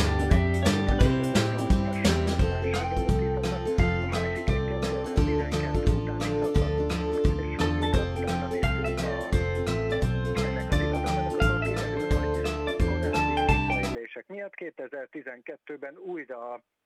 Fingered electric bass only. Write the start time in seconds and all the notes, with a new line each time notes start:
Already playing: D2
0.31 F2
0.66 G2
1.01 C3
1.35 A2
1.70 G2
2.04 E2
2.39 F1
3.09 C2
3.78 F1
4.48 C2
5.17 D2
5.87 A1
6.56 D2
7.25 D2
7.60 E2
7.94 F1
8.63 C2
9.32 F1
9.67 A1
10.02 B1
10.36 C2
10.72 D2
11.42 A1
12.11 D2
12.79 E2
13.15 D2
13.48 C2